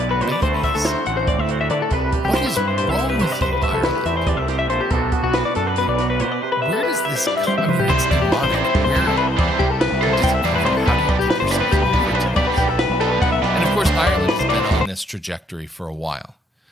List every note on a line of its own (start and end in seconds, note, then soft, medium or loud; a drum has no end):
0.00 0.23 B1 medium
0.00 0.40 B2 medium
0.00 0.40 B3 medium
0.00 0.43 D4 soft
0.00 0.21 A4 soft
0.00 0.10 D5 medium
0.00 closed hi-hat medium
0.09 0.42 F#4 soft
0.09 0.21 B4 medium
0.21 0.31 B2 medium
0.21 0.40 B4 medium
0.21 0.31 C5 medium
0.21 closed hi-hat medium
0.32 0.42 D5 medium
0.42 0.61 D2 medium
0.42 1.90 D3 medium
0.42 0.64 A3 medium
0.42 1.09 C4 medium
0.42 0.86 F#4 medium
0.42 1.70 A4 medium
0.42 0.54 C5 medium
0.42 kick medium
0.42 closed hi-hat medium
0.54 0.64 B4 medium
0.63 1.91 A3 medium
0.63 0.75 E5 medium
0.63 kick medium
0.63 closed hi-hat medium
0.75 0.94 D2 medium
0.75 0.85 A4 medium
0.85 1.50 F#4 medium
0.85 1.07 C5 medium
0.85 snare medium
0.85 closed hi-hat medium
1.06 1.35 A1 medium
1.06 2.58 C4 medium
1.06 1.17 F#5 medium
1.06 closed hi-hat medium
1.17 1.28 C5 medium
1.27 1.90 A2 medium
1.27 1.40 D5 medium
1.27 kick loud
1.27 closed hi-hat medium
1.39 1.71 D2 medium
1.39 1.51 E5 medium
1.49 1.90 F#4 medium
1.49 1.60 C5 medium
1.49 closed hi-hat medium
1.61 1.70 E5 medium
1.70 1.80 D3 medium
1.70 1.90 A4 medium
1.70 1.81 D5 medium
1.70 closed hi-hat medium
1.82 1.93 A4 medium
1.91 2.11 C2 medium
1.91 2.78 C3 medium
1.91 2.14 B4 medium
1.91 3.20 B4 medium
1.91 kick medium
1.91 closed hi-hat medium
2.12 3.62 G3 medium
2.12 2.24 G4 medium
2.12 kick medium
2.12 closed hi-hat medium
2.25 2.43 C2 medium
2.25 2.35 G4 medium
2.33 2.98 G4 medium
2.33 2.46 C5 medium
2.33 snare loud
2.33 closed hi-hat medium
2.46 2.57 E5 medium
2.56 2.85 G2 medium
2.56 2.97 E4 medium
2.56 2.67 B4 medium
2.56 snare soft
2.56 closed hi-hat medium
2.68 2.77 C5 medium
2.78 3.42 G2 medium
2.78 2.89 C5 medium
2.78 closed hi-hat medium
2.88 3.22 C2 medium
2.88 3.09 E5 medium
2.98 3.09 E4 soft
2.98 closed hi-hat medium
3.09 3.41 G4 soft
3.09 3.21 B4 medium
3.19 3.30 C3 medium
3.19 3.41 B4 medium
3.19 3.32 C5 medium
3.19 closed hi-hat medium
3.32 3.42 D5 medium
3.41 3.61 C2 medium
3.41 4.26 C3 medium
3.41 4.70 B4 medium
3.41 3.52 C5 medium
3.41 kick medium
3.41 closed hi-hat medium
3.53 3.63 B4 medium
3.62 4.88 A3 medium
3.62 3.74 E5 medium
3.62 kick medium
3.62 closed hi-hat medium
3.73 3.92 C2 medium
3.73 3.84 A4 medium
3.83 3.95 E4 medium
3.83 4.06 B4 medium
3.83 snare loud
3.83 closed hi-hat medium
3.95 4.48 G4 soft
4.05 4.34 E2 medium
4.05 4.92 C4 medium
4.05 4.16 E5 medium
4.05 closed hi-hat medium
4.17 4.27 C5 medium
4.27 4.91 C3 medium
4.27 4.37 D5 medium
4.27 kick loud
4.27 closed hi-hat medium
4.37 4.69 C2 medium
4.37 4.48 E5 medium
4.48 4.89 G4 medium
4.48 4.58 C5 medium
4.48 snare soft
4.48 closed hi-hat medium
4.59 4.69 E5 medium
4.69 4.79 A#1 medium
4.69 4.89 A4 medium
4.69 4.80 C5 medium
4.69 closed hi-hat medium
4.81 4.91 G4 medium
4.91 5.10 B1 medium
4.91 5.77 B2 medium
4.91 5.13 B3 medium
4.91 5.56 D4 medium
4.91 5.13 A4 medium
4.91 kick loud
4.91 closed hi-hat medium
4.95 5.34 F#4 medium
4.95 6.21 A4 medium
5.12 6.38 B3 medium
5.12 5.22 F#4 medium
5.12 kick medium
5.12 closed hi-hat medium
5.23 5.42 B1 medium
5.23 5.34 F#4 medium
5.33 5.98 F#4 medium
5.33 5.45 B4 medium
5.33 snare loud
5.33 closed hi-hat medium
5.45 5.56 D5 medium
5.55 5.84 F#2 medium
5.55 6.39 D4 medium
5.55 5.67 A4 medium
5.55 snare soft
5.55 closed hi-hat medium
5.67 5.77 B4 medium
5.76 6.39 B2 medium
5.76 5.88 B4 medium
5.76 closed hi-hat medium
5.88 6.21 B1 loud
5.88 6.09 D5 medium
5.98 6.39 F#4 medium
5.98 snare soft
5.98 closed hi-hat medium
6.10 6.20 B4 medium
6.20 6.29 B2 medium
6.20 6.40 B4 medium
6.20 6.32 C5 medium
6.20 closed hi-hat medium
6.32 6.42 D5 medium
6.42 7.27 C3 medium
6.42 7.69 B4 medium
6.42 6.52 C5 medium
6.52 6.62 B4 medium
6.62 9.39 G3 medium
6.62 6.73 E5 medium
6.73 6.83 A4 medium
6.83 6.95 E4 medium
6.83 7.04 B4 medium
6.95 7.47 G4 soft
7.05 7.87 E4 medium
7.05 7.16 E5 medium
7.16 7.26 C5 medium
7.27 7.90 G2 medium
7.27 7.37 D5 medium
7.27 snare medium
7.37 7.47 E5 medium
7.47 7.88 G4 medium
7.47 7.57 C5 medium
7.47 high tom medium
7.58 7.69 E5 medium
7.58 mid tom medium
7.69 7.88 B4 medium
7.69 7.79 C5 medium
7.69 mid tom medium
7.80 7.90 G4 medium
7.80 floor tom medium
7.89 8.00 C2 loud
7.89 8.17 G3 loud
7.89 8.17 C4 loud
7.89 8.17 E4 loud
7.89 8.10 C5 loud
7.89 8.17 C5 loud
7.89 kick loud
7.89 crash loud
8.11 8.30 E2 medium
8.11 8.21 D5 medium
8.11 kick medium
8.11 snare soft
8.11 ride medium
8.22 8.32 G4 medium
8.32 8.43 B4 medium
8.32 snare loud
8.32 ride loud
8.43 8.62 A1 medium
8.43 8.54 C5 medium
8.52 8.81 G3 medium
8.52 8.81 C4 medium
8.52 8.81 E4 loud
8.52 8.80 C5 loud
8.52 8.64 D5 medium
8.52 ride medium
8.65 8.75 C5 medium
8.75 8.84 G2 medium
8.75 8.84 A4 medium
8.75 kick loud
8.75 snare soft
8.75 ride loud
8.85 9.04 C2 loud
8.85 9.06 C5 medium
8.95 9.24 G3 medium
8.95 9.23 C4 medium
8.95 9.23 E4 medium
8.95 9.23 C5 loud
8.95 kick medium
8.95 ride medium
9.07 9.35 C2 medium
9.07 9.18 A4 medium
9.17 9.27 B4 medium
9.17 ride medium
9.28 9.38 C5 medium
9.37 9.48 E2 loud
9.37 9.65 G3 medium
9.37 9.66 C4 loud
9.37 9.66 E4 medium
9.37 9.66 C5 loud
9.37 9.49 D5 medium
9.37 kick loud
9.37 ride loud
9.49 9.60 C5 medium
9.59 9.89 C2 loud
9.59 9.70 G4 medium
9.59 kick medium
9.59 ride medium
9.70 9.81 A4 medium
9.81 10.02 B4 medium
9.81 snare loud
9.81 ride loud
9.92 10.20 C2 medium
10.01 10.30 G3 medium
10.01 10.30 C4 medium
10.01 10.30 E4 loud
10.01 10.13 A4 medium
10.01 10.29 C5 loud
10.01 snare soft
10.01 ride medium
10.13 10.23 C5 medium
10.23 10.43 C2 medium
10.23 10.34 G5 medium
10.23 kick loud
10.23 ride loud
10.34 10.45 E5 medium
10.44 10.67 E2 loud
10.44 10.73 G3 medium
10.44 10.72 C4 medium
10.44 10.72 E4 loud
10.44 10.72 C5 medium
10.44 10.55 D5 medium
10.44 snare soft
10.44 ride medium
10.55 10.65 B4 medium
10.65 10.86 C2 loud
10.65 10.76 C5 medium
10.65 ride medium
10.77 10.88 A4 medium
10.87 10.97 B1 loud
10.87 11.15 B3 loud
10.87 11.15 D4 loud
10.87 11.15 G4 loud
10.87 11.09 B4 medium
10.87 11.15 B4 loud
10.87 kick loud
10.87 ride loud
11.09 11.28 B1 medium
11.09 11.19 D5 medium
11.09 kick medium
11.09 ride medium
11.19 11.30 G4 medium
11.30 11.40 B4 medium
11.30 snare loud
11.30 ride loud
11.40 11.60 F#1 medium
11.40 11.51 C5 medium
11.51 11.80 B3 medium
11.51 11.79 D4 medium
11.51 11.79 G4 medium
11.51 11.79 B4 loud
11.51 11.60 D5 medium
11.51 snare soft
11.51 ride medium
11.61 11.72 B4 medium
11.72 11.82 D2 medium
11.72 11.83 G4 medium
11.72 kick loud
11.72 ride loud
11.83 12.02 B1 loud
11.83 12.05 B4 medium
11.93 12.22 B3 medium
11.93 12.22 D4 medium
11.93 12.21 G4 medium
11.93 12.21 B4 loud
11.93 kick medium
11.93 snare soft
11.93 ride medium
12.04 12.33 B1 medium
12.04 12.15 A4 medium
12.15 12.26 B4 medium
12.15 ride medium
12.26 12.36 C5 medium
12.36 12.46 B1 loud
12.36 12.64 B3 medium
12.36 12.65 D4 medium
12.36 12.65 G4 loud
12.36 12.65 B4 loud
12.36 12.47 D5 loud
12.36 kick loud
12.36 ride loud
12.47 12.58 B4 medium
12.58 12.86 B1 loud
12.58 12.68 G4 medium
12.58 kick medium
12.58 ride medium
12.68 12.79 A4 medium
12.79 13.00 B4 medium
12.79 snare loud
12.79 ride loud
12.90 13.18 B1 loud
13.00 13.28 B3 medium
13.00 13.28 D4 medium
13.00 13.28 G4 medium
13.00 13.11 A4 medium
13.00 13.28 B4 loud
13.00 snare soft
13.00 ride medium
13.12 13.21 B4 medium
13.22 13.41 B1 loud
13.22 13.32 F#5 medium
13.22 kick loud
13.22 ride loud
13.32 13.43 E5 medium
13.42 13.64 B1 loud
13.42 13.71 B3 medium
13.42 13.71 D4 medium
13.42 13.71 G4 medium
13.42 13.70 B4 loud
13.42 13.54 D5 medium
13.42 snare soft
13.42 ride medium
13.54 13.64 B4 medium
13.64 13.83 C2 medium
13.64 13.75 C5 medium
13.64 snare soft
13.64 ride medium
13.75 13.86 B4 medium
13.85 13.95 D2 loud
13.85 14.13 A3 medium
13.85 14.13 D4 medium
13.85 14.14 F#4 loud
13.85 14.06 C5 medium
13.85 14.14 C5 loud
13.85 kick loud
13.85 crash loud
14.07 14.26 F#2 medium
14.07 14.18 D5 medium
14.07 kick medium
14.07 ride medium
14.18 14.28 A4 medium
14.28 14.39 B4 medium
14.28 snare loud
14.28 ride loud
14.39 14.59 C2 loud
14.39 14.49 C5 medium
14.49 14.78 A3 medium
14.49 14.78 D4 medium
14.49 14.78 F#4 loud
14.49 14.77 C5 loud
14.49 14.59 D5 medium
14.49 ride medium
14.59 14.70 C5 medium
14.70 14.81 A1 loud
14.70 14.81 A4 medium
14.70 kick loud
14.70 snare soft
14.70 ride loud
14.81 14.86 D2 loud
14.81 14.86 C5 medium